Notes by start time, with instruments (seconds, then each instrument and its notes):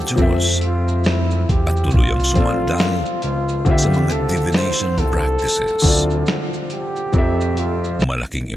Already playing: upright piano D3 C4 F4 E5 F5, flugelhorn G4
0.00 shaker
0.16 analog synth bass F2, upright piano F3 C4, kick, shaker
0.20 upright piano A4 E5
0.45 shaker
0.61 flugelhorn F4, closed hi-hat, shaker
0.88 shaker
1.04 flugelhorn E4, snare, shaker
1.31 shaker
1.49 analog synth bass E2, flugelhorn G4, kick, closed hi-hat, shaker
1.76 shaker
1.91 analog synth bass C2, flugelhorn F4, kick, shaker
2.20 shaker
2.33 upright piano F3 C4, kick, closed hi-hat, shaker
2.38 upright piano A4 D5
2.78 snare, shaker
3.06 shaker
3.22 analog synth bass C#2, flugelhorn F4, closed hi-hat, shaker
3.49 shaker
3.65 analog synth bass D2, upright piano D3 C4 F4, flugelhorn G4, kick, shaker
3.71 upright piano E5
3.94 shaker
4.10 flugelhorn A4, closed hi-hat, shaker
4.37 shaker
4.52 flugelhorn C5, snare, shaker
4.79 shaker
4.97 analog synth bass C2, flugelhorn A4, closed hi-hat, shaker
5.39 shaker
5.67 shaker
5.82 analog synth bass D2, upright piano D3 C4 F4, kick, closed hi-hat, shaker
5.88 upright piano D5
6.10 shaker
6.26 snare, shaker
6.53 shaker
6.70 flugelhorn G4, closed hi-hat, shaker
6.96 shaker
7.12 analog synth bass F2, upright piano F3 C4 A4, kick, shaker
7.18 upright piano E5
7.41 shaker
7.57 flugelhorn F4, closed hi-hat, shaker
7.84 shaker
8.00 shaker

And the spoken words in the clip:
Diyos at tuluyang sumandal sa mga divination practices. Malaking